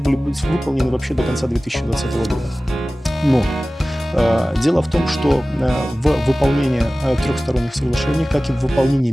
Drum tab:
HH |x-xxxxoxx-xxx-xx|x-xxxxxxx-xxx-ox|x-xxxxxxx-xxx-ox|
SD |----r-------r---|----r-----r-r---|----r-------r---|
BD |o-o-o-o-o-o-o-o-|o-o-o-o-o-o-o-o-|o-o-o-o-o-o-o-o-|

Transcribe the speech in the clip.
были быть выполнены вообще до конца 2020 года. Но дело в том, что э, в выполнении э, трехсторонних соглашений, как и в выполнении